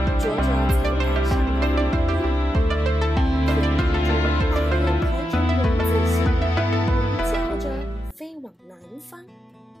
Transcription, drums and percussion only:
0.07 kick medium
0.39 low woodblock medium
0.69 kick loud
1.16 low woodblock medium
1.31 kick medium
1.92 kick loud
1.92 low woodblock medium
2.55 kick medium
2.71 low woodblock medium
3.17 kick medium
3.48 low woodblock medium
3.79 kick medium
4.25 low woodblock medium
4.40 kick medium
5.02 kick medium
5.02 low woodblock medium
5.64 kick loud
5.79 low woodblock medium
6.26 kick loud
6.57 low woodblock medium
6.88 kick loud
7.34 low woodblock medium

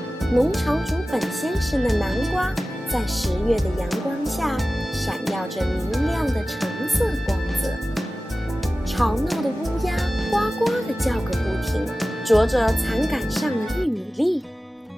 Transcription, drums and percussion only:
0.20 kick medium
0.20 shaker medium
0.20 shaker soft
0.40 shaker soft
0.54 kick loud
0.54 closed hi-hat medium
0.54 shaker medium
0.87 closed hi-hat medium
0.87 shaker medium
0.89 kick loud
0.89 shaker medium
1.08 shaker medium
1.21 snare loud
1.21 closed hi-hat medium
1.21 shaker medium
1.55 kick loud
1.55 shaker medium
1.89 kick loud
1.89 closed hi-hat loud
1.89 shaker medium
2.10 snare soft
2.23 shaker soft
2.23 shaker medium
2.42 shaker medium
2.56 snare loud
2.56 closed hi-hat medium
2.56 shaker medium
2.90 shaker medium
2.90 shaker soft
3.10 shaker soft
3.24 kick loud
3.24 closed hi-hat medium
3.24 shaker medium
3.57 kick loud
3.57 closed hi-hat medium
3.57 shaker medium
3.78 shaker medium
3.91 snare loud
3.91 closed hi-hat medium
3.91 shaker medium
4.25 shaker medium
4.59 kick loud
4.59 closed hi-hat medium
4.59 shaker medium
4.93 shaker soft
4.93 shaker medium
5.12 shaker medium
5.26 snare loud
5.26 closed hi-hat medium
5.26 shaker medium
5.60 kick medium
5.60 shaker medium
5.60 shaker soft
5.79 shaker soft
5.94 kick loud
5.94 closed hi-hat loud
5.94 shaker medium
6.27 kick loud
6.27 shaker medium
6.47 shaker medium
6.61 snare loud
6.61 closed hi-hat medium
6.61 shaker medium
6.94 kick loud
6.94 closed hi-hat medium
6.94 shaker medium
7.14 shaker soft
7.28 kick loud
7.28 closed hi-hat medium
7.28 shaker medium
7.49 snare soft
7.62 shaker soft
7.62 shaker medium
7.82 shaker medium
7.96 snare loud
7.96 closed hi-hat medium
7.96 shaker medium
8.30 shaker medium
8.30 shaker soft
8.49 shaker soft
8.63 kick loud
8.63 closed hi-hat loud
8.63 shaker medium
8.96 kick loud
8.96 closed hi-hat medium
8.96 shaker medium
9.17 shaker medium
9.30 snare loud
9.30 closed hi-hat medium
9.30 shaker medium
9.64 shaker medium
9.98 kick loud
9.98 closed hi-hat medium
9.98 shaker medium
10.19 snare soft
10.32 shaker soft
10.32 shaker medium
10.51 shaker medium
10.65 snare loud
10.65 closed hi-hat medium
10.65 shaker medium
10.99 kick medium
10.99 shaker medium
10.99 shaker soft
11.19 shaker soft
11.33 kick loud
11.33 closed hi-hat medium
11.33 shaker medium
11.66 kick loud
11.66 closed hi-hat medium
11.66 shaker medium
11.87 shaker medium
12.00 snare loud
12.00 closed hi-hat medium
12.00 shaker medium
12.34 kick loud
12.34 shaker medium
12.68 kick loud
12.68 closed hi-hat medium
12.68 shaker medium
12.88 snare soft
13.02 shaker soft
13.02 shaker medium
13.21 shaker medium
13.35 snare loud
13.35 closed hi-hat medium
13.35 shaker medium
13.69 shaker medium
13.69 shaker soft

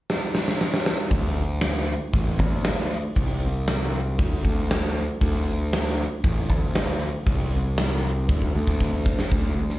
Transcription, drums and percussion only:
0.10 snare medium
0.35 snare medium
0.48 snare medium
0.61 snare medium
0.74 snare medium
0.86 snare loud
1.11 kick loud
1.11 open hi-hat medium
1.61 snare loud
1.61 open hi-hat medium
2.13 kick loud
2.13 open hi-hat medium
2.39 kick medium
2.64 snare loud
2.64 open hi-hat medium
2.91 snare soft
3.16 kick loud
3.16 open hi-hat medium
3.67 snare loud
3.67 open hi-hat medium
4.19 kick loud
4.19 open hi-hat medium
4.45 kick medium
4.71 snare loud
4.71 open hi-hat medium
5.21 kick loud
5.21 open hi-hat medium
5.73 snare loud
5.73 open hi-hat medium
6.24 kick loud
6.24 open hi-hat medium
6.50 kick medium
6.75 snare loud
6.75 open hi-hat medium
7.26 kick loud
7.26 open hi-hat medium
7.78 snare loud
7.78 open hi-hat medium
8.29 kick loud
8.42 kick medium
8.67 kick medium
8.81 kick medium
9.06 kick loud
9.19 snare medium
9.31 kick medium
9.31 open hi-hat soft
9.70 snare soft

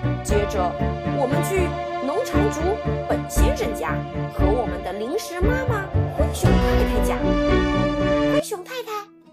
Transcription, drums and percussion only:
0.29 taiko soft
3.36 taiko medium
4.39 taiko medium
5.43 taiko soft
5.68 taiko mid medium
5.94 taiko low-mid medium
6.20 taiko low medium
6.45 concert bass drum medium
6.45 taiko medium
6.45 crash medium
6.97 taiko low-mid medium

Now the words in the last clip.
接着我们去农场主本先生家和我们的临时妈妈灰熊太太家。灰熊太太，